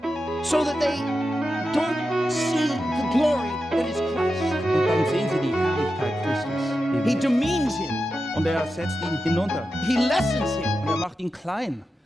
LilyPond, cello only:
\new Staff \with { instrumentName = "Cello" } { \clef bass \time 2/4 \key e \major \tempo 4 = 131 e,2 | a,2 | b,2 | e,2~ |
\key cis \minor e,4 fis,4 | gis,4 cis4 | fis,4 gis,4 | cis4. r8 |
cis,4 a,4 | fis,4 fis,4 | fis,4 e,4 | cis,4 gis,4 | }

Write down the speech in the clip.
so that they don't see the glory that is Christ. und dann sehen sie die Herrlichkeit Christus eben He nicht. demeans him, Und er setzt ihn hinunter he lessens him. und er macht ihn klein.